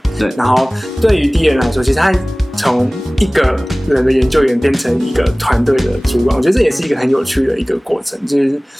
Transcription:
<<
  \new Staff \with { instrumentName = "Tine electric piano" } { \time 4/4 \key cis \mixolydian \tempo 4 = 115 <cis' dis' fis' ais'>8. r8. <cis' dis' fis' ais'>8. r8 <cis' dis' fis' gis'>8. r8 | <cis' dis' fis' cis''>8. r8. <cis' dis' fis' ais'>8. r8 <cis' dis' fis' ais'>8. r8 | <b d' fis' a'>8. r8. <b d' fis' a'>8. r8 <b d' fis' a'>8. <b dis' fis' gis'>8~ | <b dis' fis' gis'>4 r8 <b dis' fis' gis'>8. r8 <b dis' fis' gis'>8. r8 | }
  \new Staff \with { instrumentName = "Analog synth bass" } { \clef bass \time 4/4 \key cis \mixolydian gis,,8 r16 gis,16 gis,16 gis,16 r16 dis,16 cis,8 cis,8 fis,,8 dis,8 | gis,,8 r16 gis,16 gis,16 gis,16 r16 dis,16 cis,8 cis,8 fis,,8 b,,8 | e,,8 r16 e,16 r16 e,16 r16 b,,16 a,,8 a,,8 fis,,8 cis,8~ | cis,8 r16 cis16 cis16 cis16 r16 fis,16 cis,8 b,,8 b,,8 gis,,8 | }
  \new DrumStaff \with { instrumentName = "Drums" } \drummode { \time 4/4 <hh bd>16 hh16 hh16 hh16 <hc sn>16 hh16 hho16 hh16 <hh bd>16 hh16 <hh bd>16 hh16 <hc sn>16 hh16 <hh bd>16 hh16 | <hh bd>16 hh16 <hh bd>16 hh16 <hc sn>16 hh16 hho16 hh16 <hh bd>16 hh16 <hh bd>16 hh16 <hc sn>16 hh16 hh16 hh16 | <hh bd>16 hh16 hh16 hh16 <hc sn>16 hh16 hho16 hh16 <hh bd>16 hh16 <hh bd>16 hh16 <hc sn>16 hh16 <hh bd>16 hh16 | <hh bd>16 hh16 <hh bd>16 hh16 <hc sn>16 hh16 hho16 hh16 <hh bd>16 hh16 <hh bd>16 hh16 sn16 sn16 sn16 sn16 | }
>>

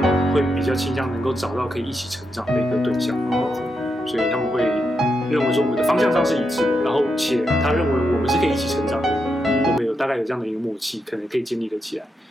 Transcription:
\new Staff \with { instrumentName = "Grand piano" } { \time 3/4 \key b \major \tempo 4 = 74 << { <fis' cis'' fis''>2 r4 | dis''4 fis''4 e''8 dis''8 | gis''8 e''8 dis''16 b'16 cis''8 b'4 | e''4 gis''4 fis''8 e''16 gis''16 | } \\ { <fis,, fis, ais cis'>2. | b,16 b16 dis'16 fis'16 b'16 fis'16 dis'16 fis'16 b'16 fis'16 dis'16 b16 | b,16 b16 dis'16 gis'16 dis'16 b16 gis16 b16 dis'16 gis'16 dis'16 b16 | e,16 gis16 cis'16 gis'16 cis'16 cis''16 gis'16 cis''16 gis'16 cis'16 gis16 e16 | } >> }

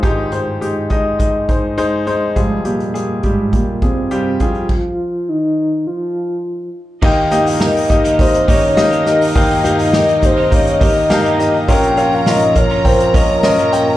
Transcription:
<<
  \new Staff \with { instrumentName = "Soft synth lead" } { \time 4/4 \key ees \mixolydian \tempo 4 = 103 r1 | aes8 bes4 aes8 bes8 c'8 c'8 f'8~ | f'4 ees'4 f'4. r8 | g''8. f''16 ees''4 c''8 des''4 r8 |
g''8. f''16 ees''8 c''8 des''8 ees''8 bes''8. r16 | g''8. f''16 ees''8 des''8 c''8 des''4 r8 | }
  \new Staff \with { instrumentName = "Violin section" } { \time 4/4 \key ees \mixolydian r1 | r1 | r1 | <ees' ees''>1~ |
<ees' ees''>1 | <bes' bes''>1 | }
  \new Staff \with { instrumentName = "Grand piano" } { \time 4/4 \key ees \mixolydian <aes ees' g'>8 <aes ees' c''>8 <aes ees' g'>8 <aes ees' ees''>8 <aes ees' ees''>8 <aes ees' c''>8 <aes ees' c''>8 <aes ees' c''>8 | <g f' aes'>8 <g f' g'>8 <g f' aes'>8 <g f' g'>8 <g f' g'>8 <g f' aes'>8 <g f' g'>8 <g f' aes'>8 | r1 | <bes ees' g' ees''>8 <bes ees' g' ees''>8 <bes ees' g' bes'>8 <bes ees' g' ees''>8 <bes ees' g' ees''>8 <bes ees' g' ees''>8 <bes ees' g' ees''>8 <bes ees' g' bes'>8 |
<bes ees' g' f''>8 <bes ees' g' f''>8 <bes ees' g' bes'>8 <bes ees' g' f''>8 <bes ees' g' bes'>8 <bes ees' g' bes'>8 <bes ees' g' f''>8 <bes ees' g' ees''>8 | <des' f' bes' f''>8 <des' f' bes' f''>8 <des' f' bes' f''>8 <des' f' bes' f''>8 <des' f' bes' g''>8 <des' f' bes' ees''>8 <des' f' bes' ees''>8 <des' f' bes' g''>8 | }
  \new Staff \with { instrumentName = "Grand piano" } { \clef bass \time 4/4 \key ees \mixolydian <aes,, aes,>1 | <f,, f,>1 | r1 | <ees, ees>1 |
<ees, ees>1 | <bes,, bes,>1 | }
  \new Staff \with { instrumentName = "Clean electric guitar" } { \time 4/4 \key ees \mixolydian r1 | r1 | r1 | <ees bes ees' g'>4 <ees bes ees' g'>8. <ees bes ees' g'>8. <ees bes ees' g'>8. <ees bes ees' g'>8. |
<ees bes ees' g'>4 <ees bes ees' g'>8. <ees bes ees' g'>8. <ees bes ees' g'>8. <ees bes ees' g'>8. | <f bes des' f'>4 <bes, f bes des' f'>8. <bes, f bes des' f'>8. <bes, f bes des' f'>8. <bes, f bes des' f'>8. | }
  \new DrumStaff \with { instrumentName = "Drums" } \drummode { \time 4/4 <hh bd>8 hh8 hh8 <hh bd>8 <hh bd>8 <hh bd>8 hh8 hh8 | <hh bd>8 hh16 hh16 hh8 <hh bd>8 <hh bd>8 <hh bd>8 hh8 <hh bd>16 hh16 | <cymc bd>4 r4 r4 r4 | <cymc bd>16 hho16 <hho hhp>16 <hho hhp>16 <hho hhp sn>16 <hho hhp>16 <hho hhp bd>16 <hho hhp>16 <hho hhp bd>16 hhp16 <hho hhp bd>16 hho16 <hho hhp sn>16 <hho hhp>16 <hho hhp sn>16 <hho hhp>16 |
<hho hhp bd>16 <hho hhp>16 <hho hhp>16 <hho hhp>16 <hho hhp sn>16 hhp16 <hho hhp bd>16 hho16 <hho hhp bd>16 hhp16 <hho hhp bd>16 hho16 <hho hhp sn>16 hhp16 <hho hhp sn>16 hho16 | <hho hhp bd>16 hhp16 <hho hhp>16 hho16 <hho hhp sn>16 hhp16 <hho hhp bd>16 hho16 <hho hhp bd>16 hhp16 <hho hhp bd>16 hho16 <hho hhp sn>16 hhp16 <hho hhp sn>16 hho16 | }
>>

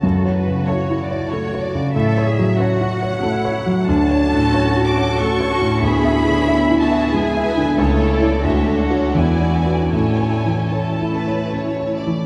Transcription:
<<
  \new Staff \with { instrumentName = "Violin section" } { \time 3/4 \key a \major \tempo 4 = 92 a'8 b'8 cis''8 d''8 cis''8 d''8 | e''4 fis''2 | a''4. d'''8 cis'''4 | b''4. a''8 gis''4 |
cis''8 d''8 e''8 fis''8 gis''4 | gis''4 a''4. r8 | }
  \new Staff \with { instrumentName = "Violin section" } { \time 3/4 \key a \major r4 <a' a''>4 <a' a''>4 | r4 <a' a''>4 <a' a''>4 | r8 <a' a''>4 <a' a''>4 <a' a''>8 | <gis' e''>8 <gis' e''>4 <gis' e''>4 <gis' e''>8 |
<a' cis''>4 <a' cis''>4 <fis' d''>4 | <a' cis''>4 a'8 b'8 cis''8 d''8 | }
  \new Staff \with { instrumentName = "Cello section" } { \time 3/4 \key a \major fis'2. | a'8 gis'8 fis'4 e'4 | d'4 fis'4 a'8 fis'8 | gis'4 e'8 fis'8 gis'8 b'8 |
a'4 fis'4 e'4 | cis'2~ cis'8 r8 | }
  \new Staff \with { instrumentName = "Grand piano" } { \time 3/4 \key a \major \tuplet 3/2 { fis,8 cis''8 cis8 cis''8 e'8 cis''8 a8 cis''8 cis8 } | \tuplet 3/2 { a,8 cis''8 fis8 cis''8 fis'8 cis''8 a8 cis''8 fis8 } | \tuplet 3/2 { d,8 cis''8 a,8 cis''8 fis'8 cis''8 a8 cis''8 a,8 } | \tuplet 3/2 { d,8 e''8 d8 e''8 e'8 e''8 gis8 e''8 d8 } |
\tuplet 3/2 { cis,8 a8 <e' cis''>8 d,8 a8 <fis' cis''>8 e,8 d'8 <fis' b'>8 } | \tuplet 3/2 { a,8 cis''8 e8 cis''8 e'8 cis''8 cis'8 cis''8 e8 } | }
  \new Staff \with { instrumentName = "Viola section" } { \time 3/4 \key a \major r4 <cis' e'>4 <cis' e'>4 | r4 <cis' fis'>4 <cis' fis'>4 | r8 <cis' fis'>4 <cis' fis'>4 <cis' fis'>8 | <b e'>8 <b e'>4 <b e'>4 <b e'>8 |
<a e'>4 <a d'>4 <b e'>4 | <a e'>4 <a e'>4. r8 | }
>>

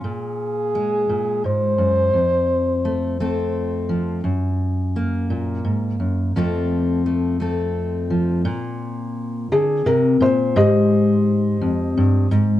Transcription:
<<
  \new Staff \with { instrumentName = "Felt piano" } { \time 6/8 \key f \phrygian \tempo 4. = 57 r2. | r2. | r2. | r2. |
\key bes \mixolydian r4. aes'8 bes'8 c''8 | <g' c'' ees''>2~ <g' c'' ees''>8 r8 | }
  \new Staff \with { instrumentName = "French horn" } { \time 6/8 \key f \phrygian aes'2 c''4~ | c''2~ c''8 r8 | r2. | r2. |
\key bes \mixolydian r2. | r2. | }
  \new Staff \with { instrumentName = "Steel-string acoustic guitar" } { \clef bass \time 6/8 \key f \phrygian << { f'4 aes2 | r4 a8 <a c' a'>4. | r4 bes2 | <f a c' a'>4 a8 <a c' a'>4.~ |
\key bes \mixolydian <a c' a'>2. | r2. | } \\ { bes,4. bes,8 aes,8 ges,8 | f,2~ f,8 f8 | ges,4. bes,8 aes,8 ges,8 | f,2~ f,8 f8 |
bes,4. d8 c8 bes,8 | aes,4. f,8 g,8 aes,8 | } >> }
>>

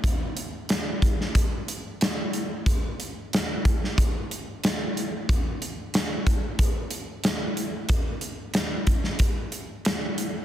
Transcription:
\new DrumStaff \with { instrumentName = "Drums" } \drummode { \time 4/4 \tempo 4 = 92 <hh bd>8 hh8 <hh sn>8 <hh bd>16 sn16 <hh bd>8 hh8 <hh sn>8 hh8 | <hh bd>8 hh8 <hh sn>8 <hh bd>16 sn16 <hh bd>8 hh8 <hh sn>8 hh8 | <hh bd>8 hh8 <hh sn>8 <hh bd>8 <hh bd>8 hh8 <hh sn>8 hh8 | <hh bd>8 hh8 <hh sn>8 <hh bd>16 sn16 <hh bd>8 hh8 <hh sn>8 hh8 | }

